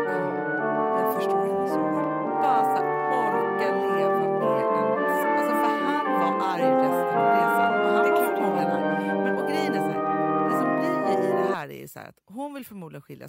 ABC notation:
X:1
M:3/4
L:1/8
Q:1/4=110
K:Cm
V:1 name="Trumpet"
^f2 d2 d2 | c2 B2 =A2 | d4 c2 | d =A d2 c z |
c2 f4 | g4 g2 | e2 e2 d2 |]
V:2 name="Flugelhorn"
=A2 ^F2 G2 | E D G2 ^F2 | B =A d2 c2 | =A4 G z |
A4 F2 | E4 G2 | G2 F E G F |]
V:3 name="Trombone" clef=bass
^F, D, =A,2 G,2 | E,2 D,4 | G,4 =A,2 | D4- D z |
C F, B,2 A,2 | G, F, E, G, D, E, | E,4 G,2 |]
V:4 name="Bass trombone" clef=bass
D, E, D, C, B,, C, | G,, =A,, B,, C, D, A,, | B,, C, B,, B,, =A,, G,, | ^F,, =A,, A,, F,, G,, A,, |
F,, z A,, G,, F,, A,, | G,,4 G,,2 | G,, G,, C,2 =B,,2 |]